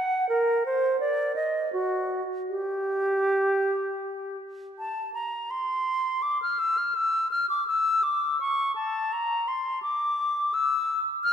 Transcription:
0.00 0.28 F#5 medium
0.29 0.64 A#4 medium
0.66 1.00 C5 medium
1.00 1.35 D5 medium
1.36 1.72 D#5 medium
1.73 2.22 F#4 medium
2.50 4.37 G4 medium
4.79 5.13 A5 medium
5.14 5.52 A#5 medium
5.51 6.24 C6 medium
6.22 6.41 D6 medium
6.42 6.60 F6 medium
6.59 6.79 E6 medium
6.78 6.96 F6 medium
6.95 7.31 E6 medium
7.31 7.49 F6 medium
7.50 7.67 D6 medium
7.67 8.05 E6 medium
8.03 8.40 D6 medium
8.41 8.75 C#6 medium
8.76 9.14 A5 medium
9.13 9.49 A#5 medium
9.48 9.82 C6 medium
9.82 10.55 D6 medium
10.54 11.00 E6 medium
11.24 11.32 F6 medium

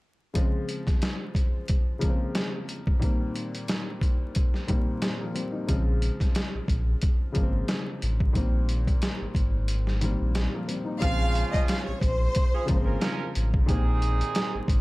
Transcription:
0.33 1.31 C#3 medium
0.33 1.31 F3 medium
0.33 1.32 G#3 medium
0.33 kick loud
0.33 closed hi-hat loud
0.38 1.33 C4 medium
0.69 closed hi-hat medium
0.87 kick medium
0.87 snare soft
0.87 closed hi-hat soft
1.02 snare loud
1.02 closed hi-hat medium
1.35 kick medium
1.35 closed hi-hat medium
1.68 kick loud
1.68 closed hi-hat medium
1.99 2.73 C#3 medium
1.99 2.74 F3 medium
1.99 2.74 G#3 medium
1.99 kick medium
1.99 closed hi-hat medium
2.03 2.10 A#3 medium
2.10 2.78 C4 medium
2.35 snare loud
2.35 closed hi-hat medium
2.69 closed hi-hat medium
2.87 kick medium
2.99 3.97 A#2 medium
2.99 3.98 D#3 medium
2.99 3.98 G3 medium
2.99 3.99 A#3 medium
2.99 kick loud
2.99 closed hi-hat loud
3.04 3.99 C4 medium
3.35 closed hi-hat medium
3.55 closed hi-hat soft
3.68 snare loud
3.68 closed hi-hat medium
4.01 kick medium
4.01 closed hi-hat medium
4.35 kick loud
4.35 closed hi-hat medium
4.54 snare soft
4.67 5.40 A#2 medium
4.67 5.41 D#3 medium
4.67 5.02 G3 medium
4.67 5.03 A#3 medium
4.67 kick medium
4.67 closed hi-hat medium
4.71 5.03 C4 medium
5.02 snare loud
5.02 closed hi-hat medium
5.21 5.35 F3 medium
5.21 5.35 A#3 medium
5.35 5.53 G3 medium
5.35 5.52 C4 medium
5.35 closed hi-hat medium
5.52 5.85 A#3 medium
5.52 5.84 D#4 medium
5.67 6.10 A#1 loud
5.67 6.64 C#3 medium
5.67 6.65 F3 medium
5.67 6.66 G#3 medium
5.67 kick loud
5.67 closed hi-hat loud
5.71 6.66 C4 medium
6.02 closed hi-hat medium
6.20 kick medium
6.20 snare soft
6.20 closed hi-hat soft
6.35 snare loud
6.35 closed hi-hat medium
6.54 6.60 A#1 soft
6.68 6.95 A#1 medium
6.68 kick medium
6.68 closed hi-hat medium
7.02 kick loud
7.02 closed hi-hat medium
7.32 7.63 G#1 medium
7.32 8.06 C#3 medium
7.32 8.07 F3 medium
7.32 8.08 G#3 medium
7.32 kick medium
7.32 closed hi-hat medium
7.37 7.43 A#3 medium
7.43 8.12 C4 medium
7.68 snare loud
7.68 closed hi-hat medium
8.02 8.29 A1 medium
8.02 closed hi-hat medium
8.20 kick medium
8.33 8.89 A#1 loud
8.33 9.30 A#2 medium
8.33 9.31 D#3 medium
8.33 9.31 G3 medium
8.33 9.32 A#3 medium
8.33 kick loud
8.33 closed hi-hat loud
8.37 9.32 C4 loud
8.69 closed hi-hat medium
8.87 kick medium
8.87 closed hi-hat soft
9.02 snare loud
9.02 closed hi-hat loud
9.21 9.27 G#1 soft
9.35 10.16 G#1 medium
9.35 kick medium
9.35 closed hi-hat medium
9.68 closed hi-hat medium
9.87 snare soft
10.00 10.74 A#2 medium
10.00 10.74 D#3 medium
10.00 10.36 G3 medium
10.00 10.36 A#3 medium
10.00 closed hi-hat medium
10.05 10.37 C4 medium
10.21 10.47 A#1 medium
10.35 snare loud
10.35 closed hi-hat medium
10.54 10.68 F3 medium
10.54 10.68 A#3 medium
10.68 10.86 G3 medium
10.68 10.86 C4 medium
10.68 closed hi-hat medium
10.85 11.18 A#3 medium
10.85 11.18 D#4 medium
11.00 11.44 A#1 loud
11.00 11.97 C#3 medium
11.00 11.98 F3 loud
11.00 11.98 F3 medium
11.00 11.99 G#3 medium
11.00 11.98 C#4 loud
11.00 11.98 F4 loud
11.00 11.51 F5 loud
11.00 kick loud
11.00 closed hi-hat loud
11.05 12.00 C4 medium
11.35 closed hi-hat medium
11.53 11.67 D#5 medium
11.53 kick medium
11.53 snare soft
11.53 closed hi-hat medium
11.68 11.86 F5 medium
11.68 snare loud
11.68 closed hi-hat loud
11.85 11.94 A#1 soft
11.85 12.00 C#5 medium
12.01 12.29 A#1 medium
12.01 12.98 C5 loud
12.01 kick medium
12.01 closed hi-hat medium
12.35 kick loud
12.35 closed hi-hat loud
12.54 12.66 C#4 medium
12.54 12.66 F4 medium
12.54 12.66 G#4 medium
12.66 12.96 G#1 medium
12.66 13.40 C#3 medium
12.66 13.40 F3 medium
12.66 13.41 G#3 medium
12.66 kick loud
12.66 closed hi-hat medium
12.70 12.76 A#3 medium
12.76 13.45 C4 medium
12.85 12.98 C#4 medium
12.85 12.98 F4 medium
12.85 12.98 A#4 medium
13.00 13.28 C#4 loud
13.00 13.28 F4 loud
13.00 13.28 A#4 loud
13.00 snare loud
13.00 closed hi-hat medium
13.35 13.62 A1 medium
13.35 closed hi-hat medium
13.54 kick loud
13.66 14.22 A#1 loud
13.66 14.64 A#2 medium
13.66 14.64 D#3 medium
13.66 14.65 A#3 medium
13.66 14.64 C4 loud
13.66 14.64 D#4 loud
13.66 14.65 G4 medium
13.66 14.64 G#4 loud
13.66 kick loud
13.66 closed hi-hat loud
13.70 14.66 C4 loud
14.02 closed hi-hat medium
14.21 closed hi-hat soft
14.35 snare loud
14.35 closed hi-hat loud
14.54 14.60 G#1 soft
14.68 14.81 G#1 medium
14.68 kick medium
14.68 closed hi-hat medium

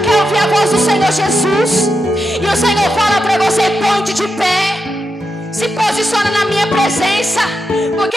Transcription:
0.07 1.00 D3 medium
0.07 0.70 D4 medium
0.07 0.75 A4 loud
0.39 0.69 F#3 medium
0.70 0.99 F#3 medium
0.70 1.00 B3 medium
0.77 1.24 D#4 medium
0.77 1.24 B4 medium
1.02 2.01 D#3 medium
1.25 1.51 B3 medium
1.25 1.52 G#4 medium
1.35 1.69 F#3 medium
1.52 1.77 C#4 medium
1.52 1.76 A4 medium
1.70 2.01 F#3 medium
1.70 2.01 A3 medium
1.76 2.02 B3 medium
1.76 2.03 G#4 medium
2.04 3.07 E2 medium
2.04 2.53 A3 medium
2.04 2.54 F#4 medium
2.39 2.74 E3 medium
2.55 2.75 B3 medium
2.55 2.82 G#4 medium
2.75 3.06 E3 soft
2.75 2.82 D4 medium
2.82 3.08 D4 medium
2.82 3.08 B4 medium
3.09 6.19 A2 medium
3.09 3.79 C#4 medium
3.09 5.16 A4 medium
3.44 4.00 E3 medium
3.79 4.36 A3 soft
4.14 4.71 C#4 soft
4.50 5.06 E3 soft
4.85 5.41 C#4 medium
5.20 5.76 E3 medium
5.56 6.11 A3 soft
5.92 6.24 C#4 medium
6.24 8.10 A2 medium
6.24 6.68 A4 medium
6.48 6.86 E3 medium
6.71 7.10 C#4 medium
6.71 6.93 C#5 loud
6.96 7.73 E4 medium
6.96 7.63 B4 medium
7.45 7.82 E3 medium
7.69 8.07 C#4 medium
7.69 8.10 A4 loud
7.93 8.10 E4 medium

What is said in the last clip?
querem ouvir a voz do Senhor Jesus. E o Senhor fala para você: ponte de pé, se posiciona na minha presença, porque